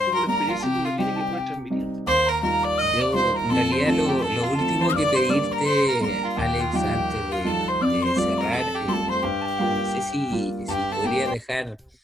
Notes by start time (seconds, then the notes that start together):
Already playing: G2 C5 C6
0.14 A#4
0.27 G3 A#3 D4 A#4 A#5
0.49 F4 F5
0.60 C3 G4 G5 A5
0.85 F4 F5
0.99 G3 C4 D#4 G4 G5
1.16 A5
1.21 G5
1.33 F5
1.38 G5
1.70 G3 C4 D#4
2.06 D#2 C5 D6
2.11 C6
2.26 A#4 A#5
2.42 G3 D#4 F4 A#4 A#5
2.63 D5 D6
2.78 D#5 D#6 F6
3.00 D5 D6
3.13 G3 D#4 F4 C5 C6
3.30 C5
3.35 A#4 A#5
3.49 F2 A4 A5 C6
3.72 C5 C6
3.85 F3 A3 C4 A4 A5 C6
4.06 G4 G5
4.20 A4 C6
4.24 A5
4.42 F4 F5
4.55 F3 A3 C4 A4 A5
4.81 C5
4.89 G2 D#6 F6
4.95 D5 D6
5.14 C5 C6
5.29 G3 A#3 D4 D5 F6
5.34 D6
5.52 A#4 A#5
5.65 C5 C6
5.88 A#4 A#5
6.01 G3 A#3 D4 A#4 C6
6.05 A#5
6.24 F4 F5
6.37 D#2 G4 A5
6.41 G5
6.61 F4
6.73 F3 G3 D#4 G4 G5
7.32 F4 F5
7.44 F3 G3 D#4 A4 A5
7.68 C5 C6
7.81 F2 D5 D6 F6
8.02 C5 C6
8.16 G3 A3 F4 D5 D6
8.38 A#4 A#5
8.52 A4 A5
8.75 G4
8.88 G3 A3 F4 A4 C6
8.94 A5
9.10 C5 C6
9.24 G2 G4 G5
9.42 G5 A5
9.59 G3 A#3 F4 F5 G5
10.32 G3 A#3 F4
10.68 G2 G4 A5
10.73 G5
10.90 D3 A4 A5
11.04 A#3 G4 G5
11.26 D4 C5